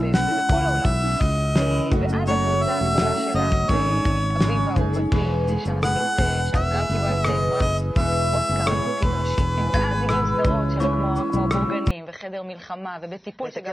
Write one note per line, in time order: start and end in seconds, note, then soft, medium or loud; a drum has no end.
0.00 0.25 B1 medium
0.00 0.13 G#3 soft
0.00 0.13 C#4 soft
0.00 0.14 E4 medium
0.14 0.32 C#3 medium
0.14 0.32 E3 medium
0.14 0.32 G#3 medium
0.14 0.31 C#4 medium
0.14 0.30 E4 medium
0.14 0.87 F#5 loud
0.14 snare loud
0.14 shaker medium
0.31 0.49 G#3 soft
0.31 0.49 C#4 medium
0.31 0.49 E4 medium
0.49 0.79 C#2 medium
0.49 1.03 E3 medium
0.49 1.03 G#3 medium
0.49 1.02 C#4 medium
0.49 1.01 E4 medium
0.49 kick loud
0.49 shaker medium
0.68 shaker medium
0.85 1.14 B1 medium
0.85 1.22 E5 medium
0.85 kick medium
0.85 shaker medium
1.02 1.55 G#3 soft
1.02 1.55 C#4 medium
1.02 1.56 E4 medium
1.21 1.79 C#2 medium
1.21 1.92 D#5 medium
1.21 kick medium
1.21 shaker medium
1.55 1.91 C#3 medium
1.55 1.90 E3 medium
1.55 1.91 G#3 medium
1.55 1.91 C#4 medium
1.55 1.92 E4 loud
1.55 snare medium
1.55 shaker medium
1.91 2.64 F#1 loud
1.91 2.09 F#3 medium
1.91 2.09 A3 medium
1.91 2.08 C#4 medium
1.91 2.07 F#4 medium
1.91 kick loud
1.91 shaker medium
2.08 2.26 F#3 soft
2.08 2.26 A3 soft
2.08 2.27 C#4 soft
2.08 2.27 F#4 medium
2.08 shaker medium
2.27 2.80 F#2 medium
2.27 2.80 C#3 medium
2.27 2.81 F#3 medium
2.27 2.80 A3 medium
2.27 2.80 C#4 medium
2.27 2.79 F#4 medium
2.27 2.64 C#5 loud
2.27 shaker medium
2.63 3.34 E5 loud
2.63 shaker soft
2.80 3.10 E1 medium
2.80 2.98 F#3 soft
2.80 2.98 A3 soft
2.80 2.98 C#4 soft
2.80 2.98 F#4 medium
2.98 3.16 F#2 medium
2.98 3.16 C#3 medium
2.98 3.16 F#3 medium
2.98 3.16 A3 medium
2.98 3.15 C#4 medium
2.98 3.14 F#4 medium
2.98 snare loud
2.98 shaker medium
3.15 3.32 F#3 soft
3.15 3.33 A3 medium
3.15 3.33 C#4 medium
3.15 3.34 F#4 medium
3.33 3.63 F#1 loud
3.33 3.69 F#3 medium
3.33 3.69 A3 medium
3.33 3.68 C#4 medium
3.33 3.70 F#4 medium
3.33 3.72 D#5 medium
3.33 shaker medium
3.52 kick medium
3.69 3.99 G#1 loud
3.69 3.87 G#2 medium
3.69 3.87 C#3 medium
3.69 3.87 G#3 medium
3.69 3.87 C#4 medium
3.69 3.87 D#4 medium
3.69 3.86 G#4 medium
3.69 4.76 C#5 medium
3.69 kick medium
3.69 shaker medium
3.87 4.40 G#3 soft
3.87 4.40 C#4 soft
3.87 4.41 D#4 soft
3.87 4.40 G#4 medium
4.05 4.63 G#1 medium
4.05 kick medium
4.05 shaker medium
4.41 4.76 G#2 medium
4.41 4.76 C#3 medium
4.41 4.74 G#3 medium
4.41 4.75 C#4 medium
4.41 4.75 D#4 medium
4.41 4.76 G#4 medium
4.41 snare loud
4.41 shaker medium
4.75 5.05 F#1 medium
4.75 4.93 G#3 medium
4.75 4.94 C#4 medium
4.75 4.93 D#4 medium
4.75 4.92 G#4 medium
4.75 kick medium
4.75 shaker soft
4.93 5.11 G#3 soft
4.93 5.12 C#4 medium
4.93 5.12 D#4 medium
4.93 5.11 G#4 medium
4.93 shaker medium
5.12 5.55 E1 medium
5.12 5.47 E2 medium
5.12 5.47 B2 medium
5.12 5.46 E3 medium
5.12 5.47 G#3 medium
5.12 5.48 B3 medium
5.12 5.48 G#4 medium
5.12 kick loud
5.12 crash medium
5.47 5.65 E3 medium
5.47 5.65 G#3 medium
5.47 5.65 B3 medium
5.47 5.64 G#4 medium
5.47 shaker soft
5.65 5.94 F#1 medium
5.65 5.82 E3 soft
5.65 5.82 G#3 soft
5.65 5.83 B3 soft
5.65 5.83 G#4 soft
5.65 shaker medium
5.83 6.00 E2 medium
5.83 6.00 B2 medium
5.83 6.01 E3 medium
5.83 6.01 G#3 medium
5.83 6.00 B3 medium
5.83 5.99 G#4 medium
5.83 6.51 F#5 loud
5.83 cross-stick loud
5.83 shaker medium
6.00 6.17 E3 soft
6.00 6.18 G#3 soft
6.00 6.18 B3 soft
6.00 6.18 G#4 soft
6.18 6.48 E1 medium
6.18 6.71 E3 medium
6.18 6.72 G#3 medium
6.18 6.71 B3 medium
6.18 6.70 G#4 medium
6.18 kick medium
6.18 shaker soft
6.54 6.83 E1 medium
6.54 7.24 E5 medium
6.54 kick medium
6.54 shaker medium
6.71 6.88 E3 soft
6.71 6.89 G#3 soft
6.71 6.90 B3 medium
6.71 6.89 G#4 medium
6.89 7.48 F#1 medium
6.89 7.07 E3 medium
6.89 7.08 G#3 medium
6.89 7.07 B3 medium
6.89 7.06 G#4 medium
6.89 shaker medium
7.07 7.24 E3 soft
7.07 7.25 G#3 soft
7.07 7.25 B3 medium
7.07 7.25 G#4 soft
7.24 7.60 E2 medium
7.24 7.60 B2 medium
7.24 7.59 E3 medium
7.24 7.60 G#3 medium
7.24 7.60 B3 medium
7.24 7.61 G#4 medium
7.24 7.57 D#5 medium
7.24 cross-stick loud
7.24 shaker medium
7.60 7.90 F#1 medium
7.60 7.96 E3 medium
7.60 7.96 G#3 medium
7.60 7.96 B3 medium
7.60 7.96 G#4 medium
7.60 7.78 D#5 medium
7.60 kick medium
7.60 shaker medium
7.78 shaker medium
7.96 8.40 E1 medium
7.96 8.32 E2 medium
7.96 8.32 B2 medium
7.96 8.30 E3 medium
7.96 8.31 G#3 medium
7.96 8.31 B3 medium
7.96 8.32 G#4 medium
7.96 8.70 E5 loud
7.96 kick loud
7.96 shaker medium
8.31 8.49 E3 medium
8.31 8.49 G#3 medium
8.31 8.49 B3 medium
8.31 8.48 G#4 soft
8.31 shaker soft
8.49 8.78 F#1 medium
8.49 8.67 E3 soft
8.49 8.67 G#3 soft
8.49 8.67 B3 medium
8.49 8.67 G#4 medium
8.67 8.85 E2 medium
8.67 8.85 B2 medium
8.67 8.85 E3 medium
8.67 8.85 G#3 medium
8.67 8.85 B3 medium
8.67 8.84 G#4 medium
8.67 9.05 C#5 medium
8.67 cross-stick loud
8.67 shaker medium
8.85 9.01 E3 soft
8.85 9.02 G#3 soft
8.85 9.03 B3 medium
8.85 9.03 G#4 soft
9.02 9.32 E1 medium
9.02 9.56 E3 medium
9.02 9.56 G#3 medium
9.02 9.55 B3 medium
9.02 9.54 G#4 medium
9.02 10.45 B4 medium
9.02 kick medium
9.02 shaker soft
9.38 9.67 E1 medium
9.38 kick medium
9.38 shaker medium
9.55 9.72 E3 soft
9.55 9.73 G#3 soft
9.55 9.73 B3 soft
9.55 9.73 G#4 soft
9.73 10.32 G#1 medium
9.73 9.91 E3 medium
9.73 9.91 G#3 medium
9.73 9.90 B3 medium
9.73 9.90 G#4 medium
9.73 10.10 G#6 loud
9.73 kick medium
9.73 shaker medium
9.91 10.08 E3 soft
9.91 10.08 G#3 soft
9.91 10.09 B3 soft
9.91 10.09 G#4 medium
10.09 10.45 E2 medium
10.09 10.45 B2 loud
10.09 10.43 E3 loud
10.09 10.44 G#3 loud
10.09 10.45 B3 loud
10.09 10.45 G#4 medium
10.09 10.82 E6 medium
10.09 cross-stick loud
10.09 shaker medium
10.44 11.18 C#2 medium
10.44 10.79 E3 medium
10.44 10.79 G#3 medium
10.44 10.79 C#4 medium
10.44 10.80 E4 medium
10.44 kick loud
10.44 cross-stick soft
10.44 shaker soft
10.79 11.15 C#3 medium
10.79 11.14 E3 medium
10.79 11.15 G#3 medium
10.79 11.15 C#4 loud
10.79 11.16 E4 medium
10.79 11.53 C#6 medium
10.79 shaker medium
11.15 11.33 E3 medium
11.15 11.34 G#3 medium
11.15 11.33 C#4 medium
11.15 11.32 E4 medium
11.15 shaker soft
11.33 11.63 B1 medium
11.33 11.51 G#3 medium
11.33 11.51 C#4 medium
11.33 11.51 E4 medium
11.33 shaker medium
11.51 11.69 C#3 medium
11.51 11.69 E3 medium
11.51 11.69 G#3 medium
11.51 11.69 C#4 medium
11.51 11.67 E4 medium
11.51 11.91 E6 medium
11.51 cross-stick loud
11.51 shaker medium
11.69 11.86 G#3 soft
11.69 11.87 C#4 medium
11.69 11.87 E4 medium
11.86 11.91 C#2 medium
11.86 11.91 E3 medium
11.86 11.91 G#3 medium
11.86 kick medium
11.86 shaker soft